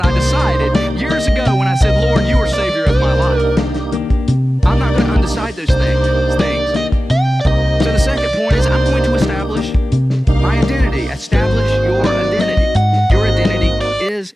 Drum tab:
HH |xxx-x-xxx-x-x-ox|x-xxxxxxx-x-x-o-|xxx-x-xxx-x-x-ox|x-xxxxxxx-x-x-o-|
SD |----o-o-----o-oo|----oo------o-o-|----o-o-----o--o|----o----o--o---|
BD |o------o--o--o--|o------o--o--o--|o------o--o--o--|o------o--o--o--|

HH |xxx-x-xxx-x-x-ox|
SD |----ooo--o--o---|
BD |o------o--o--o--|